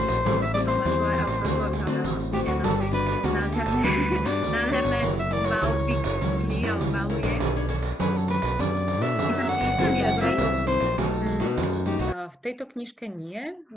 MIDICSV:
0, 0, Header, 1, 5, 480
1, 0, Start_track
1, 0, Tempo, 595829
1, 207, Time_signature, 4, 2, 24, 8
1, 9768, End_track
2, 0, Start_track
2, 0, Title_t, "Soprano saxophone"
2, 0, Program_c, 0, 64
2, 0, Note_on_c, 0, 72, 93
2, 323, Note_off_c, 0, 72, 0
2, 340, Note_on_c, 0, 76, 84
2, 430, Note_off_c, 0, 76, 0
2, 435, Note_on_c, 0, 74, 90
2, 492, Note_off_c, 0, 74, 0
2, 548, Note_on_c, 0, 72, 88
2, 1486, Note_off_c, 0, 72, 0
2, 1883, Note_on_c, 0, 67, 72
2, 1938, Note_off_c, 0, 67, 0
2, 1993, Note_on_c, 0, 66, 73
2, 2112, Note_off_c, 0, 66, 0
2, 2133, Note_on_c, 0, 69, 84
2, 2261, Note_on_c, 0, 67, 72
2, 2273, Note_off_c, 0, 69, 0
2, 2363, Note_off_c, 0, 67, 0
2, 2368, Note_on_c, 0, 71, 81
2, 2619, Note_on_c, 0, 66, 74
2, 2631, Note_off_c, 0, 71, 0
2, 2734, Note_off_c, 0, 66, 0
2, 2746, Note_on_c, 0, 67, 68
2, 2853, Note_on_c, 0, 69, 83
2, 2866, Note_off_c, 0, 67, 0
2, 3091, Note_off_c, 0, 69, 0
2, 3102, Note_on_c, 0, 71, 80
2, 3433, Note_on_c, 0, 74, 77
2, 3446, Note_off_c, 0, 71, 0
2, 3801, Note_off_c, 0, 74, 0
2, 3806, Note_on_c, 0, 73, 90
2, 4142, Note_off_c, 0, 73, 0
2, 4183, Note_on_c, 0, 76, 82
2, 4291, Note_on_c, 0, 74, 93
2, 4304, Note_off_c, 0, 76, 0
2, 4396, Note_on_c, 0, 73, 79
2, 4408, Note_off_c, 0, 74, 0
2, 5362, Note_off_c, 0, 73, 0
2, 6453, Note_on_c, 0, 71, 69
2, 6584, Note_on_c, 0, 69, 62
2, 6596, Note_off_c, 0, 71, 0
2, 6683, Note_off_c, 0, 69, 0
2, 6688, Note_on_c, 0, 71, 80
2, 6934, Note_on_c, 0, 74, 85
2, 6946, Note_off_c, 0, 71, 0
2, 7266, Note_on_c, 0, 76, 87
2, 7278, Note_off_c, 0, 74, 0
2, 7637, Note_off_c, 0, 76, 0
2, 7644, Note_on_c, 0, 78, 98
2, 8213, Note_off_c, 0, 78, 0
2, 8227, Note_on_c, 0, 76, 93
2, 8571, Note_off_c, 0, 76, 0
2, 8598, Note_on_c, 0, 72, 91
2, 8825, Note_off_c, 0, 72, 0
2, 8850, Note_on_c, 0, 69, 65
2, 9296, Note_off_c, 0, 69, 0
2, 9562, Note_on_c, 0, 67, 66
2, 9668, Note_off_c, 0, 67, 0
2, 9673, Note_on_c, 0, 66, 75
2, 9768, Note_off_c, 0, 66, 0
2, 9768, End_track
3, 0, Start_track
3, 0, Title_t, "Nylon-string guitar"
3, 0, Program_c, 1, 24
3, 0, Note_on_c, 1, 45, 49
3, 0, Note_on_c, 1, 57, 49
3, 0, Note_on_c, 1, 61, 55
3, 0, Note_on_c, 1, 66, 54
3, 114, Note_off_c, 1, 57, 0
3, 116, Note_off_c, 1, 61, 0
3, 117, Note_off_c, 1, 66, 0
3, 182, Note_off_c, 1, 45, 0
3, 197, Note_on_c, 1, 45, 53
3, 198, Note_on_c, 1, 55, 53
3, 202, Note_on_c, 1, 60, 50
3, 208, Note_on_c, 1, 64, 53
3, 345, Note_off_c, 1, 55, 0
3, 345, Note_off_c, 1, 60, 0
3, 346, Note_off_c, 1, 64, 0
3, 435, Note_on_c, 1, 55, 51
3, 440, Note_on_c, 1, 60, 53
3, 441, Note_on_c, 1, 64, 58
3, 644, Note_off_c, 1, 55, 0
3, 645, Note_off_c, 1, 60, 0
3, 646, Note_off_c, 1, 64, 0
3, 658, Note_off_c, 1, 45, 0
3, 683, Note_on_c, 1, 52, 48
3, 685, Note_on_c, 1, 55, 52
3, 688, Note_on_c, 1, 60, 49
3, 693, Note_on_c, 1, 64, 54
3, 1128, Note_off_c, 1, 55, 0
3, 1130, Note_off_c, 1, 60, 0
3, 1131, Note_off_c, 1, 64, 0
3, 1142, Note_off_c, 1, 52, 0
3, 1164, Note_on_c, 1, 50, 47
3, 1166, Note_on_c, 1, 57, 48
3, 1168, Note_on_c, 1, 60, 54
3, 1173, Note_on_c, 1, 66, 51
3, 1391, Note_off_c, 1, 57, 0
3, 1393, Note_off_c, 1, 60, 0
3, 1395, Note_off_c, 1, 66, 0
3, 1507, Note_on_c, 1, 57, 51
3, 1509, Note_on_c, 1, 60, 54
3, 1513, Note_on_c, 1, 66, 60
3, 1622, Note_off_c, 1, 50, 0
3, 1640, Note_on_c, 1, 45, 48
3, 1839, Note_off_c, 1, 60, 0
3, 1840, Note_off_c, 1, 57, 0
3, 1842, Note_off_c, 1, 66, 0
3, 1871, Note_on_c, 1, 57, 49
3, 1876, Note_on_c, 1, 60, 44
3, 1878, Note_on_c, 1, 66, 60
3, 2100, Note_off_c, 1, 45, 0
3, 2101, Note_off_c, 1, 57, 0
3, 2101, Note_off_c, 1, 60, 0
3, 2104, Note_off_c, 1, 66, 0
3, 2116, Note_on_c, 1, 55, 54
3, 2120, Note_on_c, 1, 59, 49
3, 2121, Note_on_c, 1, 62, 53
3, 2125, Note_on_c, 1, 66, 66
3, 2265, Note_off_c, 1, 59, 0
3, 2266, Note_off_c, 1, 62, 0
3, 2267, Note_off_c, 1, 66, 0
3, 2345, Note_on_c, 1, 59, 55
3, 2350, Note_on_c, 1, 62, 60
3, 2352, Note_on_c, 1, 66, 64
3, 2559, Note_off_c, 1, 59, 0
3, 2560, Note_off_c, 1, 62, 0
3, 2562, Note_off_c, 1, 66, 0
3, 2578, Note_off_c, 1, 55, 0
3, 2603, Note_on_c, 1, 59, 52
3, 2605, Note_on_c, 1, 50, 47
3, 2605, Note_on_c, 1, 62, 47
3, 2611, Note_on_c, 1, 66, 52
3, 2915, Note_off_c, 1, 59, 0
3, 2916, Note_off_c, 1, 62, 0
3, 2918, Note_off_c, 1, 66, 0
3, 3063, Note_off_c, 1, 50, 0
3, 3087, Note_on_c, 1, 55, 48
3, 3091, Note_on_c, 1, 59, 52
3, 3092, Note_on_c, 1, 62, 48
3, 3096, Note_on_c, 1, 66, 53
3, 3314, Note_off_c, 1, 59, 0
3, 3316, Note_off_c, 1, 62, 0
3, 3316, Note_off_c, 1, 66, 0
3, 3426, Note_on_c, 1, 59, 59
3, 3430, Note_on_c, 1, 62, 53
3, 3432, Note_on_c, 1, 66, 59
3, 3544, Note_off_c, 1, 55, 0
3, 3568, Note_on_c, 1, 50, 49
3, 3759, Note_off_c, 1, 59, 0
3, 3761, Note_off_c, 1, 62, 0
3, 3761, Note_off_c, 1, 66, 0
3, 3794, Note_on_c, 1, 59, 47
3, 3798, Note_on_c, 1, 62, 53
3, 3800, Note_on_c, 1, 66, 63
3, 3956, Note_off_c, 1, 59, 0
3, 3957, Note_off_c, 1, 62, 0
3, 3959, Note_off_c, 1, 66, 0
3, 4024, Note_off_c, 1, 50, 0
3, 4043, Note_on_c, 1, 54, 52
3, 4048, Note_on_c, 1, 70, 51
3, 4051, Note_on_c, 1, 64, 48
3, 4055, Note_on_c, 1, 73, 59
3, 4189, Note_off_c, 1, 64, 0
3, 4189, Note_off_c, 1, 70, 0
3, 4192, Note_off_c, 1, 73, 0
3, 4278, Note_on_c, 1, 64, 56
3, 4280, Note_on_c, 1, 70, 49
3, 4284, Note_on_c, 1, 73, 54
3, 4485, Note_off_c, 1, 64, 0
3, 4485, Note_off_c, 1, 70, 0
3, 4488, Note_off_c, 1, 73, 0
3, 4502, Note_off_c, 1, 54, 0
3, 4528, Note_on_c, 1, 64, 45
3, 4532, Note_on_c, 1, 49, 47
3, 4536, Note_on_c, 1, 70, 49
3, 4539, Note_on_c, 1, 73, 56
3, 4970, Note_off_c, 1, 64, 0
3, 4974, Note_off_c, 1, 70, 0
3, 4975, Note_off_c, 1, 73, 0
3, 4986, Note_off_c, 1, 49, 0
3, 5009, Note_on_c, 1, 54, 48
3, 5012, Note_on_c, 1, 64, 46
3, 5015, Note_on_c, 1, 70, 46
3, 5018, Note_on_c, 1, 73, 46
3, 5234, Note_off_c, 1, 64, 0
3, 5236, Note_off_c, 1, 70, 0
3, 5238, Note_off_c, 1, 73, 0
3, 5343, Note_on_c, 1, 64, 62
3, 5350, Note_on_c, 1, 70, 54
3, 5350, Note_on_c, 1, 73, 60
3, 5465, Note_off_c, 1, 54, 0
3, 5486, Note_on_c, 1, 49, 47
3, 5678, Note_off_c, 1, 64, 0
3, 5679, Note_off_c, 1, 70, 0
3, 5681, Note_off_c, 1, 73, 0
3, 5713, Note_on_c, 1, 64, 46
3, 5717, Note_on_c, 1, 70, 49
3, 5721, Note_on_c, 1, 73, 57
3, 5792, Note_off_c, 1, 64, 0
3, 5794, Note_off_c, 1, 70, 0
3, 5796, Note_off_c, 1, 73, 0
3, 5825, Note_on_c, 1, 62, 52
3, 5828, Note_on_c, 1, 69, 56
3, 5832, Note_on_c, 1, 73, 53
3, 5943, Note_off_c, 1, 49, 0
3, 5966, Note_on_c, 1, 59, 54
3, 6080, Note_off_c, 1, 62, 0
3, 6084, Note_off_c, 1, 69, 0
3, 6087, Note_off_c, 1, 73, 0
3, 6090, Note_on_c, 1, 62, 58
3, 6094, Note_on_c, 1, 69, 53
3, 6096, Note_on_c, 1, 73, 60
3, 6170, Note_off_c, 1, 62, 0
3, 6172, Note_off_c, 1, 69, 0
3, 6174, Note_off_c, 1, 73, 0
3, 6194, Note_on_c, 1, 62, 55
3, 6198, Note_on_c, 1, 69, 52
3, 6199, Note_on_c, 1, 73, 61
3, 6402, Note_off_c, 1, 62, 0
3, 6403, Note_off_c, 1, 69, 0
3, 6405, Note_off_c, 1, 73, 0
3, 6423, Note_off_c, 1, 59, 0
3, 6437, Note_on_c, 1, 54, 50
3, 6441, Note_on_c, 1, 62, 51
3, 6443, Note_on_c, 1, 69, 46
3, 6447, Note_on_c, 1, 73, 48
3, 6753, Note_off_c, 1, 62, 0
3, 6754, Note_off_c, 1, 69, 0
3, 6756, Note_off_c, 1, 73, 0
3, 6899, Note_off_c, 1, 54, 0
3, 6916, Note_on_c, 1, 59, 44
3, 6921, Note_on_c, 1, 62, 50
3, 6927, Note_on_c, 1, 69, 47
3, 7245, Note_off_c, 1, 62, 0
3, 7246, Note_off_c, 1, 69, 0
3, 7261, Note_on_c, 1, 62, 59
3, 7267, Note_on_c, 1, 69, 61
3, 7269, Note_on_c, 1, 73, 61
3, 7379, Note_off_c, 1, 59, 0
3, 7403, Note_on_c, 1, 54, 49
3, 7596, Note_off_c, 1, 62, 0
3, 7598, Note_off_c, 1, 69, 0
3, 7600, Note_off_c, 1, 73, 0
3, 7634, Note_on_c, 1, 62, 51
3, 7639, Note_on_c, 1, 69, 49
3, 7641, Note_on_c, 1, 73, 56
3, 7861, Note_off_c, 1, 54, 0
3, 7862, Note_off_c, 1, 62, 0
3, 7864, Note_off_c, 1, 69, 0
3, 7865, Note_off_c, 1, 73, 0
3, 7884, Note_on_c, 1, 54, 52
3, 7885, Note_on_c, 1, 60, 55
3, 7887, Note_on_c, 1, 64, 58
3, 7892, Note_on_c, 1, 69, 57
3, 8207, Note_off_c, 1, 60, 0
3, 8209, Note_off_c, 1, 64, 0
3, 8211, Note_off_c, 1, 69, 0
3, 8226, Note_on_c, 1, 60, 58
3, 8231, Note_on_c, 1, 64, 63
3, 8235, Note_on_c, 1, 69, 71
3, 8342, Note_off_c, 1, 54, 0
3, 8362, Note_on_c, 1, 54, 50
3, 8559, Note_off_c, 1, 60, 0
3, 8560, Note_off_c, 1, 64, 0
3, 8563, Note_off_c, 1, 69, 0
3, 8589, Note_on_c, 1, 60, 58
3, 8594, Note_on_c, 1, 64, 53
3, 8597, Note_on_c, 1, 69, 55
3, 8740, Note_off_c, 1, 60, 0
3, 8741, Note_off_c, 1, 64, 0
3, 8743, Note_off_c, 1, 69, 0
3, 8820, Note_off_c, 1, 54, 0
3, 8839, Note_on_c, 1, 47, 43
3, 8842, Note_on_c, 1, 57, 51
3, 8848, Note_on_c, 1, 66, 51
3, 8849, Note_on_c, 1, 63, 48
3, 9166, Note_off_c, 1, 57, 0
3, 9167, Note_off_c, 1, 63, 0
3, 9169, Note_off_c, 1, 66, 0
3, 9185, Note_on_c, 1, 57, 51
3, 9189, Note_on_c, 1, 63, 51
3, 9194, Note_on_c, 1, 66, 67
3, 9300, Note_off_c, 1, 47, 0
3, 9327, Note_on_c, 1, 42, 49
3, 9518, Note_off_c, 1, 57, 0
3, 9519, Note_off_c, 1, 63, 0
3, 9522, Note_off_c, 1, 66, 0
3, 9552, Note_on_c, 1, 57, 48
3, 9556, Note_on_c, 1, 63, 50
3, 9557, Note_on_c, 1, 66, 62
3, 9762, Note_off_c, 1, 57, 0
3, 9763, Note_off_c, 1, 63, 0
3, 9764, Note_off_c, 1, 66, 0
3, 9768, Note_off_c, 1, 42, 0
3, 9768, End_track
4, 0, Start_track
4, 0, Title_t, "Picked electric bass"
4, 0, Program_c, 2, 34
4, 70, Note_on_c, 2, 34, 88
4, 179, Note_off_c, 2, 34, 0
4, 210, Note_on_c, 2, 33, 77
4, 617, Note_off_c, 2, 33, 0
4, 687, Note_on_c, 2, 40, 69
4, 994, Note_off_c, 2, 40, 0
4, 1027, Note_on_c, 2, 33, 74
4, 1138, Note_off_c, 2, 33, 0
4, 1169, Note_on_c, 2, 38, 81
4, 1508, Note_off_c, 2, 38, 0
4, 1508, Note_on_c, 2, 50, 85
4, 1649, Note_on_c, 2, 33, 81
4, 1661, Note_off_c, 2, 50, 0
4, 1955, Note_off_c, 2, 33, 0
4, 1992, Note_on_c, 2, 38, 83
4, 2101, Note_off_c, 2, 38, 0
4, 2132, Note_on_c, 2, 31, 81
4, 2539, Note_off_c, 2, 31, 0
4, 2612, Note_on_c, 2, 38, 86
4, 2916, Note_off_c, 2, 38, 0
4, 2952, Note_on_c, 2, 31, 66
4, 3061, Note_off_c, 2, 31, 0
4, 3091, Note_on_c, 2, 38, 76
4, 3430, Note_off_c, 2, 38, 0
4, 3430, Note_on_c, 2, 43, 82
4, 3569, Note_off_c, 2, 43, 0
4, 3569, Note_on_c, 2, 38, 74
4, 3875, Note_off_c, 2, 38, 0
4, 3908, Note_on_c, 2, 31, 83
4, 4018, Note_off_c, 2, 31, 0
4, 4052, Note_on_c, 2, 30, 93
4, 4458, Note_off_c, 2, 30, 0
4, 4533, Note_on_c, 2, 37, 74
4, 4837, Note_off_c, 2, 37, 0
4, 4874, Note_on_c, 2, 30, 80
4, 4982, Note_off_c, 2, 30, 0
4, 5013, Note_on_c, 2, 37, 87
4, 5352, Note_off_c, 2, 37, 0
4, 5352, Note_on_c, 2, 42, 84
4, 5490, Note_off_c, 2, 42, 0
4, 5490, Note_on_c, 2, 37, 84
4, 5795, Note_off_c, 2, 37, 0
4, 5830, Note_on_c, 2, 34, 80
4, 5940, Note_off_c, 2, 34, 0
4, 5968, Note_on_c, 2, 35, 80
4, 6376, Note_off_c, 2, 35, 0
4, 6450, Note_on_c, 2, 42, 74
4, 6755, Note_off_c, 2, 42, 0
4, 6792, Note_on_c, 2, 35, 72
4, 6901, Note_off_c, 2, 35, 0
4, 6929, Note_on_c, 2, 42, 80
4, 7269, Note_off_c, 2, 42, 0
4, 7269, Note_on_c, 2, 47, 83
4, 7409, Note_off_c, 2, 47, 0
4, 7409, Note_on_c, 2, 42, 83
4, 7714, Note_off_c, 2, 42, 0
4, 7747, Note_on_c, 2, 31, 80
4, 7857, Note_off_c, 2, 31, 0
4, 7888, Note_on_c, 2, 30, 84
4, 8296, Note_off_c, 2, 30, 0
4, 8368, Note_on_c, 2, 36, 76
4, 8673, Note_off_c, 2, 36, 0
4, 8708, Note_on_c, 2, 34, 74
4, 8818, Note_off_c, 2, 34, 0
4, 8847, Note_on_c, 2, 35, 78
4, 9187, Note_on_c, 2, 47, 84
4, 9199, Note_off_c, 2, 35, 0
4, 9327, Note_on_c, 2, 42, 81
4, 9340, Note_off_c, 2, 47, 0
4, 9633, Note_off_c, 2, 42, 0
4, 9664, Note_on_c, 2, 35, 88
4, 9768, Note_off_c, 2, 35, 0
4, 9768, End_track
5, 0, Start_track
5, 0, Title_t, "Pandeiro"
5, 68, Note_on_c, 9, 54, 60
5, 149, Note_off_c, 9, 54, 0
5, 211, Note_on_c, 9, 54, 83
5, 292, Note_off_c, 9, 54, 0
5, 337, Note_on_c, 9, 54, 32
5, 418, Note_off_c, 9, 54, 0
5, 440, Note_on_c, 9, 54, 49
5, 521, Note_off_c, 9, 54, 0
5, 546, Note_on_c, 9, 54, 60
5, 627, Note_off_c, 9, 54, 0
5, 687, Note_on_c, 9, 54, 69
5, 768, Note_off_c, 9, 54, 0
5, 817, Note_on_c, 9, 54, 33
5, 897, Note_off_c, 9, 54, 0
5, 915, Note_on_c, 9, 54, 61
5, 996, Note_off_c, 9, 54, 0
5, 1026, Note_on_c, 9, 54, 63
5, 1107, Note_off_c, 9, 54, 0
5, 1165, Note_on_c, 9, 54, 77
5, 1245, Note_off_c, 9, 54, 0
5, 1295, Note_on_c, 9, 54, 27
5, 1375, Note_off_c, 9, 54, 0
5, 1396, Note_on_c, 9, 54, 52
5, 1476, Note_off_c, 9, 54, 0
5, 1505, Note_on_c, 9, 54, 55
5, 1586, Note_off_c, 9, 54, 0
5, 1647, Note_on_c, 9, 54, 66
5, 1727, Note_off_c, 9, 54, 0
5, 1775, Note_on_c, 9, 54, 31
5, 1856, Note_off_c, 9, 54, 0
5, 1879, Note_on_c, 9, 54, 51
5, 1959, Note_off_c, 9, 54, 0
5, 1985, Note_on_c, 9, 54, 56
5, 2066, Note_off_c, 9, 54, 0
5, 2127, Note_on_c, 9, 54, 80
5, 2207, Note_off_c, 9, 54, 0
5, 2258, Note_on_c, 9, 54, 34
5, 2339, Note_off_c, 9, 54, 0
5, 2359, Note_on_c, 9, 54, 55
5, 2440, Note_off_c, 9, 54, 0
5, 2470, Note_on_c, 9, 54, 64
5, 2551, Note_off_c, 9, 54, 0
5, 2609, Note_on_c, 9, 54, 72
5, 2689, Note_off_c, 9, 54, 0
5, 2737, Note_on_c, 9, 54, 34
5, 2818, Note_off_c, 9, 54, 0
5, 2839, Note_on_c, 9, 54, 54
5, 2920, Note_off_c, 9, 54, 0
5, 2948, Note_on_c, 9, 54, 66
5, 3029, Note_off_c, 9, 54, 0
5, 3090, Note_on_c, 9, 54, 76
5, 3171, Note_off_c, 9, 54, 0
5, 3215, Note_on_c, 9, 54, 28
5, 3296, Note_off_c, 9, 54, 0
5, 3319, Note_on_c, 9, 54, 52
5, 3399, Note_off_c, 9, 54, 0
5, 3427, Note_on_c, 9, 54, 51
5, 3507, Note_off_c, 9, 54, 0
5, 3566, Note_on_c, 9, 54, 65
5, 3646, Note_off_c, 9, 54, 0
5, 3698, Note_on_c, 9, 54, 28
5, 3778, Note_off_c, 9, 54, 0
5, 3798, Note_on_c, 9, 54, 53
5, 3879, Note_off_c, 9, 54, 0
5, 3906, Note_on_c, 9, 54, 59
5, 3987, Note_off_c, 9, 54, 0
5, 4045, Note_on_c, 9, 54, 74
5, 4126, Note_off_c, 9, 54, 0
5, 4172, Note_on_c, 9, 54, 31
5, 4253, Note_off_c, 9, 54, 0
5, 4275, Note_on_c, 9, 54, 49
5, 4356, Note_off_c, 9, 54, 0
5, 4385, Note_on_c, 9, 54, 61
5, 4466, Note_off_c, 9, 54, 0
5, 4525, Note_on_c, 9, 54, 70
5, 4605, Note_off_c, 9, 54, 0
5, 4655, Note_on_c, 9, 54, 32
5, 4736, Note_off_c, 9, 54, 0
5, 4757, Note_on_c, 9, 54, 57
5, 4838, Note_off_c, 9, 54, 0
5, 4866, Note_on_c, 9, 54, 68
5, 4946, Note_off_c, 9, 54, 0
5, 5004, Note_on_c, 9, 54, 68
5, 5085, Note_off_c, 9, 54, 0
5, 5133, Note_on_c, 9, 54, 26
5, 5213, Note_off_c, 9, 54, 0
5, 5236, Note_on_c, 9, 54, 54
5, 5316, Note_off_c, 9, 54, 0
5, 5345, Note_on_c, 9, 54, 60
5, 5425, Note_off_c, 9, 54, 0
5, 5483, Note_on_c, 9, 54, 66
5, 5564, Note_off_c, 9, 54, 0
5, 5609, Note_on_c, 9, 54, 32
5, 5690, Note_off_c, 9, 54, 0
5, 5717, Note_on_c, 9, 54, 52
5, 5798, Note_off_c, 9, 54, 0
5, 5825, Note_on_c, 9, 54, 66
5, 5905, Note_off_c, 9, 54, 0
5, 5964, Note_on_c, 9, 54, 80
5, 6044, Note_off_c, 9, 54, 0
5, 6090, Note_on_c, 9, 54, 30
5, 6171, Note_off_c, 9, 54, 0
5, 6192, Note_on_c, 9, 54, 57
5, 6272, Note_off_c, 9, 54, 0
5, 6305, Note_on_c, 9, 54, 58
5, 6385, Note_off_c, 9, 54, 0
5, 6443, Note_on_c, 9, 54, 74
5, 6523, Note_off_c, 9, 54, 0
5, 6573, Note_on_c, 9, 54, 31
5, 6653, Note_off_c, 9, 54, 0
5, 6671, Note_on_c, 9, 54, 61
5, 6752, Note_off_c, 9, 54, 0
5, 6784, Note_on_c, 9, 54, 62
5, 6864, Note_off_c, 9, 54, 0
5, 6921, Note_on_c, 9, 54, 71
5, 7002, Note_off_c, 9, 54, 0
5, 7048, Note_on_c, 9, 54, 30
5, 7129, Note_off_c, 9, 54, 0
5, 7153, Note_on_c, 9, 54, 54
5, 7233, Note_off_c, 9, 54, 0
5, 7264, Note_on_c, 9, 54, 58
5, 7344, Note_off_c, 9, 54, 0
5, 7401, Note_on_c, 9, 54, 76
5, 7482, Note_off_c, 9, 54, 0
5, 7527, Note_on_c, 9, 54, 31
5, 7608, Note_off_c, 9, 54, 0
5, 7633, Note_on_c, 9, 54, 49
5, 7714, Note_off_c, 9, 54, 0
5, 7741, Note_on_c, 9, 54, 66
5, 7821, Note_off_c, 9, 54, 0
5, 7881, Note_on_c, 9, 54, 76
5, 7961, Note_off_c, 9, 54, 0
5, 8011, Note_on_c, 9, 54, 34
5, 8091, Note_off_c, 9, 54, 0
5, 8112, Note_on_c, 9, 54, 55
5, 8193, Note_off_c, 9, 54, 0
5, 8224, Note_on_c, 9, 54, 62
5, 8305, Note_off_c, 9, 54, 0
5, 8363, Note_on_c, 9, 54, 82
5, 8444, Note_off_c, 9, 54, 0
5, 8492, Note_on_c, 9, 54, 31
5, 8572, Note_off_c, 9, 54, 0
5, 8594, Note_on_c, 9, 54, 64
5, 8675, Note_off_c, 9, 54, 0
5, 8704, Note_on_c, 9, 54, 62
5, 8784, Note_off_c, 9, 54, 0
5, 8845, Note_on_c, 9, 54, 77
5, 8926, Note_off_c, 9, 54, 0
5, 8971, Note_on_c, 9, 54, 27
5, 9052, Note_off_c, 9, 54, 0
5, 9073, Note_on_c, 9, 54, 49
5, 9154, Note_off_c, 9, 54, 0
5, 9183, Note_on_c, 9, 54, 55
5, 9263, Note_off_c, 9, 54, 0
5, 9324, Note_on_c, 9, 54, 73
5, 9404, Note_off_c, 9, 54, 0
5, 9450, Note_on_c, 9, 54, 31
5, 9530, Note_off_c, 9, 54, 0
5, 9551, Note_on_c, 9, 54, 46
5, 9632, Note_off_c, 9, 54, 0
5, 9661, Note_on_c, 9, 54, 56
5, 9742, Note_off_c, 9, 54, 0
5, 9768, End_track
0, 0, End_of_file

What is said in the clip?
Som si potom našla aj autorku a vyhľadávala som si aj naozaj nádherné, nádherné malby slí alebo maluje. Mm-hmm. Je tam, je ich tam je viacej? Obrazok, mm, v tejto knižke nie.